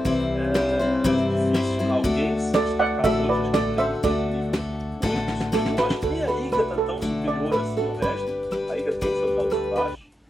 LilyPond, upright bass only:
\new Staff \with { instrumentName = "Upright bass" } { \clef bass \time 4/4 \key d \mixolydian \tempo 4 = 120 c,2 g,2 | d,2 a,,2 | d,2 a,,2 | d,4 c,4 b,,4 a,,4 |
g,,2 d,2 | }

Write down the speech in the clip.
é difícil alguém se destacar hoje. Acho que não tem ninguém com nível muito superior. Acho que nem a IGA está tão superior assim ao resto. A IGA tem seus altos e baixos.